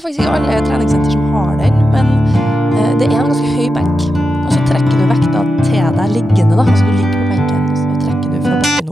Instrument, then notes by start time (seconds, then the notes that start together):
steel-string acoustic guitar
0.18 D2 A3 D4 F4
0.55 F4
0.90 D3
1.63 A2
1.98 D4
2.34 A#2 A#3 D4 F4
2.71 F4
3.06 D3
3.79 F2
4.15 D4
4.50 C3 G3 D4 E4
4.86 E4
5.21 E3
5.58 C3
5.93 A#2
6.29 A2
6.66 G2 B3 D4 G4
7.03 G4
7.38 D3
8.09 D3
8.45 B3
8.64 D4